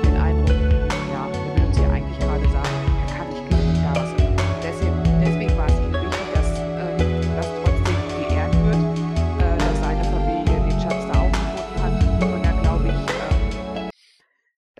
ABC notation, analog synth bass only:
X:1
M:4/4
L:1/16
Q:"Swing 16ths" 1/4=69
K:Emix
V:1 name="Analog synth bass" clef=bass
D,,4 z2 F,, F,, C,, B,,, B,,,2 z4 | E,,2 z F,,2 z E,, E, z2 E,,2 z4 | E,,2 z F,,2 z E,, E, z2 E,,2 =G,,,4 | F,,,2 z G,,,2 z F,,, F,, z2 F,,,2 z4 |]